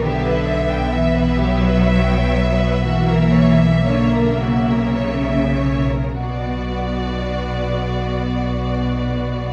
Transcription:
<<
  \new Staff \with { instrumentName = "Violin section" } { \time 6/8 \key b \minor \tempo 4. = 36 e''2.~ | e''2~ e''8. r16 | d''2. | }
  \new Staff \with { instrumentName = "Violin section" } { \time 6/8 \key b \minor g'16 b'16 e''16 g''16 e''16 b'16 g'16 b'16 e''16 g''16 e''16 b'16 | fis'16 ais'16 cis''16 e''16 cis''16 ais'16 fis'16 ais'16 cis''16 e''16 cis''16 ais'16 | fis'2. | }
  \new Staff \with { instrumentName = "Viola section" } { \time 6/8 \key b \minor b2. | ais2~ ais8. r16 | b2. | }
  \new Staff \with { instrumentName = "Cello section" } { \clef bass \time 6/8 \key b \minor d4 e8 fis4. | e4 d8 cis4. | b,2. | }
  \new Staff \with { instrumentName = "Double bass section" } { \clef bass \time 6/8 \key b \minor b,,2.~ | b,,2~ b,,8. r16 | b,,2. | }
>>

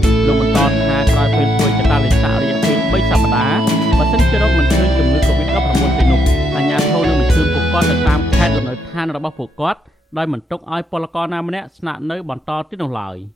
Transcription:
<<
  \new Staff \with { instrumentName = "Lead electric guitar" } { \time 4/4 \key a \major \tempo 4 = 116 a'4 cis''4 e''8 fis''4 e''8 | cis''4 e''4 a''8 b''4 a''8 | c''4 d''4 e''8 fis''4 e''8~ | e''4 d''8 cis''8 b'4. r8 |
cis''8 r2. r8 | }
  \new Staff \with { instrumentName = "Tonewheel organ" } { \time 4/4 \key a \major <cis' e' a'>1~ | <cis' e' a'>1 | <c' e' g'>1 | <d' fis' a'>2 <b e' gis'>2 |
<cis' e' a'>8 r2. r8 | }
  \new Staff \with { instrumentName = "Clean electric guitar" } { \time 4/4 \key a \major a,8 e'8 cis'8 e'8 a8 e'8 cis'8 e8 | a,8 e'8 cis'8 e'8 a8 e'8 cis'8 e8 | c8 e'8 c'8 e'8 g8 e'8 c'8 e8 | d8 fis'8 d'8 fis'8 e,8 gis'8 b8 e8 |
<a, e a cis' e'>8 r2. r8 | }
  \new Staff \with { instrumentName = "Steel-string acoustic guitar" } { \time 4/4 \key a \major <a, e a cis' e'>8 <a cis' e'>8 <a, e a cis' e'>8 <a cis' e'>8 <e a cis' e'>8 <a cis' e'>8 <a, e a cis' e'>8 <a cis' e'>8 | <a, e a cis' e'>8 <a cis' e'>8 <a, e a cis' e'>8 <a cis' e'>8 <e a cis' e'>8 <a cis' e'>8 <a, e a cis' e'>8 <a cis' e'>8 | <c e g c' e'>8 <g c' e'>8 <c e g c' e'>8 <g c' e'>8 <e g c' e'>8 <g c' e'>8 <c e g c' e'>8 <g c' e'>8 | <d a d' fis'>8 <a d' fis'>8 <d a d' fis'>8 <a d' fis'>8 <e gis b gis'>8 <e gis b gis'>8 <e, b, e gis b gis'>8 <e gis b gis'>8 |
<a, e a cis' a'>8 r2. r8 | }
  \new Staff \with { instrumentName = "Upright bass" } { \clef bass \time 4/4 \key a \major a,,2 a,,4. a,,8 | a,,8 r4 a,,8 a,4. b,,8 | c,2 c,4. c,8 | d,8 r4 b,,8 e,4. e,8 |
a,,8 r2. r8 | }
  \new DrumStaff \with { instrumentName = "Drums" } \drummode { \time 4/4 <hh bd>4 <hh sn>4 <hh bd>4 <hh sn>8 bd8 | <hh bd>4 <hh sn>4 <hh bd>4 <hh sn>16 sn16 <bd sn>8 | <hh bd>4 <hh sn>4 <hh bd>4 <hh sn>8 bd8 | <hh bd>4 <hh sn>4 <hh bd>4 <hh sn>8 <bd sn>8 |
<cymc bd>4 r4 r4 r4 | }
>>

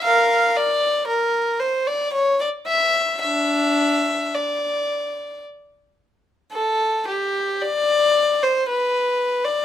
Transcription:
\new Staff \with { instrumentName = "Violin" } { \time 3/4 \key d \minor \tempo 4 = 56 <bes' f''>8 d''8 bes'8 c''16 d''16 cis''16 d''16 e''8 | <d' e''>4 d''4 r4 | \key d \dorian a'8 g'8 d''8. c''16 b'8. d''16 | }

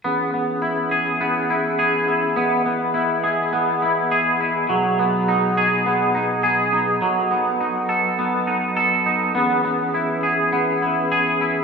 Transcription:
<<
  \new Staff \with { instrumentName = "Clean electric guitar" } { \time 4/4 \key cis \minor \tempo 4 = 103 b8 b8 e'8 gis'8 b8 e'8 gis'8 e'8 | b8 b8 e'8 gis'8 b8 e'8 gis'8 e'8 | fis8 b8 dis'8 gis'8 b8 dis'8 gis'8 dis'8 | fis8 b8 dis'8 a'8 b8 dis'8 a'8 dis'8 |
b8 b8 e'8 gis'8 b8 e'8 gis'8 e'8 | }
  \new Staff \with { instrumentName = "Tonewheel organ" } { \time 4/4 \key cis \minor << { gis'1~ | gis'1 | <b, gis'>1 | a'1 |
gis'1 | } \\ { cis'1 | dis''1~ | dis''1~ | dis''1 |
cis'1 | } >> }
  \new Staff \with { instrumentName = "Tonewheel organ" } { \clef bass \time 4/4 \key cis \minor << { b1~ | b1~ | b1~ | b1~ |
b1 | } \\ { e1~ | e1 | fis1~ | fis1 |
e1 | } >> }
>>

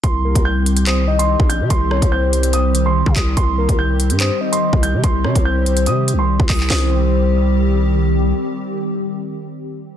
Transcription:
<<
  \new Staff \with { instrumentName = "Grand piano" } { \time 4/4 \key c \minor \tempo 4 = 144 c'''4 g'''4 ees'''8. c'''8. g'''8 | c'''4 g'''4 ees'''8. c'''8. ees'''8 | c'''4 g'''4 ees'''8. c'''8. g'''8 | c'''4 g'''4 ees'''8. c'''8. ees'''8 |
ees'''2. r4 | r1 | }
  \new Staff \with { instrumentName = "Soft synth lead" } { \time 4/4 \key c \minor r8 bes'8 r4 c''8 ees''4. | r8 des''8 c''2 r4 | r8 bes'8 r4 c''8 ees''4. | r8 des''8 c''2 r4 |
c''2. r4 | r1 | }
  \new Staff \with { instrumentName = "Analog synth pad" } { \time 4/4 \key c \minor << { <c' g'>1~ | <c' g'>1 | <c' g'>1~ | <c' g'>1 |
<ees g c' g'>1~ | <ees g c' g'>1 | } \\ { <ees g>1~ | <ees g>1~ | <ees g>1~ | <ees g>1 |
r1 | r1 | } >> }
  \new Staff \with { instrumentName = "808-style bass" } { \clef bass \time 4/4 \key c \minor c,8. c,2~ c,8 bes,,8 c16 | c,8. c,2~ c,8 c16 c,8 | c,8. c,4 g,8 r4 c,8 c16 | c,8 c16 c,4~ c,16 c8~ c32 c,8~ c,32 c,16 c,8 |
c,1 | r1 | }
  \new DrumStaff \with { instrumentName = "Drums" } \drummode { \time 4/4 <hh bd>8. <hh bd>16 r8 hh16 hh16 <hc hh>8. hh16 r16 bd16 hh8 | <hh bd>8 ss16 <hh bd>16 r8 hh16 hh16 hh8 hh8 r16 bd16 <hc hh bd>8 | <hh bd>8. <hh bd>16 r8 hh16 hh16 <hc hh>8. hh16 r16 bd16 hh8 | <hh bd>8 ss16 <hh bd>16 r8 hh16 hh16 hh8 hh8 r16 bd16 <hc hho bd>16 hc16 |
<hc sn>4 r4 r4 r4 | r4 r4 r4 r4 | }
>>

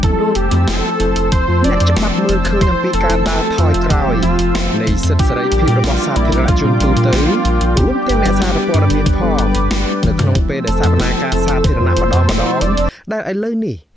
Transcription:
<<
  \new Staff \with { instrumentName = "Analog synth pad" } { \time 4/4 \key f \major \tempo 4 = 93 << { <c'' e'''>1~ | <c'' e'''>1 | <bes' d'' d'''>1 | <b' d'' d'''>1 |
<c'' e'''>1 | } \\ { a''1~ | a''1 | g''1~ | g''1 |
a''1 | } >> }
  \new Staff \with { instrumentName = "Analog synth lead" } { \time 4/4 \key f \major a'8 g'8 a'4 c''8 d''4 r8 | c''8 a'8 a'8 f'8 g'8 f'4 r8 | g'4 f'8 e'8 f'2 | g'2. r4 |
r8 a'4. c''4. d''8 | }
  \new Staff \with { instrumentName = "FM electric piano" } { \time 4/4 \key f \major <f a c' e'>8. <f a c' e'>8. <f a c' e'>8. <f a c' f'>8. <f a c' e'>4 | <f a c' e'>8. <f a c' e'>8. <f a c' e''>8. <f a c' f'>8. <f a c' e''>4 | <g bes d' f'>8. <g bes d' f'>8. <f g bes d'>8. <g bes d' g'>8. <g bes d' f'>4 | <g b d' g'>8. <g b d' g'>8. <g b d' g'>8. <g b d' a'>8. <g d' g'>4 |
<f a c' e'>8. <f a c' e'>8. <f a c' e'>8. <f a c' f'>8. <f a c' e'>4 | }
  \new Staff \with { instrumentName = "Analog synth bass" } { \clef bass \time 4/4 \key f \major f,,16 r16 f,,16 f,16 f,,16 r16 f,,16 f,,16 f,,16 f,16 f,,16 f,16 f,,16 r16 f,,16 f,,16 | f,,16 r16 f,,16 f,,16 f,,16 r16 f,16 f,,16 f,,16 f,,16 f,,16 f,,16 f,,16 r16 f,,16 f,16 | bes,,16 r16 bes,,16 bes,16 bes,,16 r16 bes,,16 bes,,16 bes,,16 bes,16 bes,,16 bes,16 bes,,16 r16 bes,,16 bes,,16 | g,,16 r16 g,,16 g,,16 g,,16 r16 g,16 g,,16 g,,16 g,,16 g,,16 g,,16 g,,16 r16 g,,16 g,16 |
f,,16 r16 f,,16 f,16 f,,16 r16 f,,16 f,,16 f,,16 f,16 f,,16 f,16 f,,16 r16 f,,16 f,,16 | }
  \new DrumStaff \with { instrumentName = "Drums" } \drummode { \time 4/4 <hh bd>8 hh16 hh16 <hh sn>8 hh16 hh16 <hh bd>8 hh16 hh16 <hh sn>8 hh16 hh16 | <hh bd>8 hh16 hh16 <hh sn>8 hh16 hh16 <hh bd>8 hh16 hh16 <hh sn>8 <hh bd>16 hh16 | <hh bd>8 hh16 hh16 <hh sn>8 hh16 hh16 <hh bd>8 hh16 hh16 <hh sn>8 hh16 hh16 | <hh bd>8 hh16 hh16 <hh sn>8 hh16 hh16 <hh bd>8 hh16 hh16 <hh sn>8 <hh bd tommh>16 <hh toml>16 |
<hh bd>8 hh16 hh16 <hh sn>8 hh16 hh16 <hh bd>8 hh16 hh16 <hh sn>8 hh16 hh16 | }
>>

